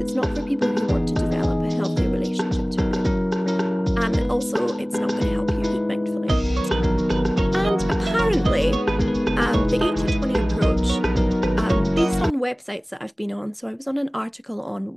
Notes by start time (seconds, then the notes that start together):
Already playing: G#3 B3 D#4 B4
0.08 shaker
0.23 kick, cross-stick, shaker
0.35 shaker
0.61 G#3 B3 D#4 B4, cross-stick, shaker
0.77 cross-stick, shaker
0.88 E3 B3 D#4 G#4, kick, shaker
1.16 D#5, kick, cross-stick, shaker
1.30 E3 B3 D#4 G#4, shaker
1.43 G#5, kick, shaker
1.70 shaker
1.85 shaker
1.96 F#3 B3 D#4 A#4, kick, shaker
2.24 shaker
2.39 cross-stick, shaker
2.51 kick, shaker
2.77 F#3 B3 D#4 A#4, kick, cross-stick, shaker
2.93 cross-stick, shaker
3.04 F#3 C#4 E4 A#4, kick, shaker
3.32 cross-stick, shaker
3.46 F#3 C#4 E4 A#4, shaker
3.59 cross-stick, shaker
3.86 kick, shaker
4.01 shaker
4.12 G#3 B3 D#4 A#4, kick, shaker
4.21 B4
4.40 shaker
4.55 cross-stick, shaker
4.68 shaker
4.93 G#3 B3 D#4 B4, cross-stick, shaker
5.09 cross-stick, shaker
5.20 G#3 D#4 E4 B4, kick, shaker
5.48 kick, cross-stick, shaker
5.62 G#3 D#4 E4 B4, shaker
6.28 B1 D#3 F#3 B3 D#4 A#4 D#5, kick, crash, shaker
6.45 shaker
6.57 C#5, shaker
6.71 A#1 B4, cross-stick, shaker
6.82 F#3 B3 D#4 A#4, kick, shaker
6.98 shaker
7.10 G#1 B4, cross-stick, shaker
7.25 cross-stick, shaker
7.37 F#1 E3 F#3 A#3 C#4 E4 F#4 A#4 C#5, kick, shaker
7.53 shaker
7.65 D#5
7.80 F#1, shaker
7.92 kick, cross-stick, shaker
8.06 E5, shaker
8.19 F#1 C#5, shaker
8.33 shaker
8.45 G#1 G#3 B3 D#4 G#4 B4 D#5, kick, shaker
8.61 shaker
8.73 C#5, shaker
8.88 G#1 B4, cross-stick, shaker
8.99 G#3 B3 D#4 A#4, kick, shaker
9.08 B4
9.15 shaker
9.27 F#1 B4, cross-stick, shaker
9.42 cross-stick, shaker
9.53 E1 E3 G#3 D#4 E4 B4 C#5, kick, shaker
9.69 shaker
9.81 D#5, cross-stick
9.96 F#1, shaker
10.08 B4, kick, shaker
10.22 shaker
10.35 A#1 G#4, cross-stick, shaker
10.49 shaker
10.61 B1 F#3 B3 D#4 A#4 D#5, kick, shaker
10.77 shaker
10.89 C#5, shaker
11.04 A#1 B4, cross-stick, shaker
11.15 F#3 B3 D#4 A#4, kick, shaker
11.31 shaker
11.43 G#1 B4, cross-stick, shaker
11.58 cross-stick, shaker
11.69 F#1 E3 F#3 A#3 C#4 E4 F#4 A#4 C#5, kick, shaker
11.85 shaker
11.97 D#5, open hi-hat
12.12 F#1, shaker
12.24 kick, cross-stick, shaker